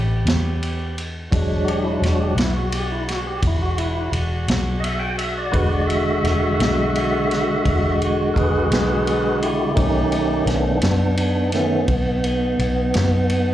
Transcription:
Already playing: fingered electric bass A1, saxophone section B3 C#4 G4
0.25 fingered electric bass E2, snare, ride
0.63 ride
0.98 ride
1.31 fingered electric bass E1, tonewheel organ F#3 G#3 D4, saxophone section G#3 D4 F#4, kick, ride
1.64 tonewheel organ F#4, ride
1.69 tonewheel organ G4
1.84 tonewheel organ E4
2.02 fingered electric bass E1, tonewheel organ F#4, snare, ride
2.20 tonewheel organ G4
2.35 fingered electric bass B1, tonewheel organ E4, snare, ride
2.56 tonewheel organ F#4
2.71 tonewheel organ F#4, ride
2.75 tonewheel organ G4
2.92 tonewheel organ E4
3.08 tonewheel organ F#4, snare, ride
3.27 tonewheel organ G4
3.42 fingered electric bass E1, kick, ride
3.47 tonewheel organ E4
3.62 tonewheel organ F#4
3.78 tonewheel organ E4, ride
4.12 fingered electric bass E1, ride
4.48 fingered electric bass B1, snare, ride
4.80 tonewheel organ D#5 E5, ride
4.99 tonewheel organ G5
5.18 tonewheel organ E5, ride
5.38 tonewheel organ D5
5.51 fingered electric bass E1, tonewheel organ D3 G#3 F#4 B4, saxophone section C#4, kick, ride
5.68 tonewheel organ D5
5.87 tonewheel organ E5, ride
6.24 fingered electric bass E1, snare, ride
6.59 fingered electric bass B1, snare, ride
6.95 ride
7.31 snare, ride
7.65 fingered electric bass E1, kick, ride
8.02 ride
8.34 fingered electric bass E1, tonewheel organ G#4 A#4, kick, ride
8.38 tonewheel organ B4
8.70 fingered electric bass B1, tonewheel organ G#4 B4, snare, ride
9.05 tonewheel organ G#4 B4, ride
9.42 tonewheel organ E4 G4, ride
9.74 fingered electric bass B1, tonewheel organ D#3 A3 C#4 D#4 G4, saxophone section A3 D#4, kick, ride
10.10 tonewheel organ D#4 G4, ride
10.46 fingered electric bass B1, tonewheel organ B3 D4, snare, ride
10.82 fingered electric bass F#2, tonewheel organ B3 D4, snare, ride
11.16 tonewheel organ B3 D4, ride
11.52 tonewheel organ D#3 A3 B3 C#4, snare, ride
11.88 fingered electric bass B1, kick, ride
12.24 ride
12.59 fingered electric bass B1, ride
12.94 fingered electric bass F#2, snare, ride
13.30 ride

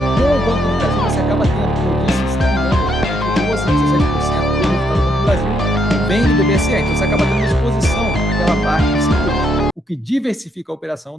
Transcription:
Already playing: picked electric bass C2, overdriven electric guitar C3, lead electric guitar D5
0.17 picked electric bass F1, overdriven electric guitar F2, kick, open hi-hat
0.49 open hi-hat
0.80 picked electric bass D1, overdriven electric guitar D2, open hi-hat
1.13 open hi-hat
1.44 picked electric bass D1, overdriven electric guitar D2, kick, open hi-hat
1.76 open hi-hat
2.08 picked electric bass C2, overdriven electric guitar C3, snare, open hi-hat
2.40 lead electric guitar G5, kick, open hi-hat
2.57 lead electric guitar F5
2.71 picked electric bass D1, overdriven electric guitar D2, lead electric guitar C5, kick, open hi-hat
2.89 lead electric guitar G5
3.04 picked electric bass G#1, overdriven electric guitar G#2, lead electric guitar F5, open hi-hat
3.21 lead electric guitar C5
3.36 lead electric guitar G5, snare, open hi-hat
3.53 lead electric guitar F5
3.68 picked electric bass D2, overdriven electric guitar D3, lead electric guitar C5, kick, open hi-hat
3.85 snare
3.99 picked electric bass D1, overdriven electric guitar D2, lead electric guitar D5, kick, open hi-hat
4.32 open hi-hat
4.63 picked electric bass C2, overdriven electric guitar C3, snare, open hi-hat
4.95 kick, open hi-hat
5.27 picked electric bass D1, overdriven electric guitar D2, kick, open hi-hat
5.59 picked electric bass G#1, overdriven electric guitar G#2, lead electric guitar D5, open hi-hat
5.77 lead electric guitar F5
5.90 snare, open hi-hat
6.10 lead electric guitar G5
6.23 picked electric bass D2, overdriven electric guitar D3, lead electric guitar A5, kick, open hi-hat
6.42 lead electric guitar C6
6.54 picked electric bass D1, overdriven electric guitar D2, lead electric guitar D6, kick, open hi-hat
6.86 lead electric guitar D6, open hi-hat
7.19 picked electric bass C2, overdriven electric guitar C3, snare, open hi-hat
7.51 kick, open hi-hat
7.83 picked electric bass D1, overdriven electric guitar D2, lead electric guitar D6, kick, open hi-hat
8.14 picked electric bass G#1, overdriven electric guitar G#2, lead electric guitar C6, open hi-hat
8.32 lead electric guitar A5
8.47 lead electric guitar C6, snare, open hi-hat
8.63 lead electric guitar G5
8.79 picked electric bass D2, overdriven electric guitar D3, lead electric guitar F5, kick, open hi-hat
8.95 lead electric guitar D5
9.11 picked electric bass D1, overdriven electric guitar D2, lead electric guitar F5, kick, open hi-hat
9.28 lead electric guitar C5
9.43 lead electric guitar A4, open hi-hat
9.60 lead electric guitar G#4

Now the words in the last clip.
Com o Banco do Brasil, você acaba tendo, como eu disse, se não me engano, entre 12% e 17% do resultado do Banco do Brasil vem do BBSE. Então você acaba tendo uma exposição àquela parte de seguros, o que diversifica a operação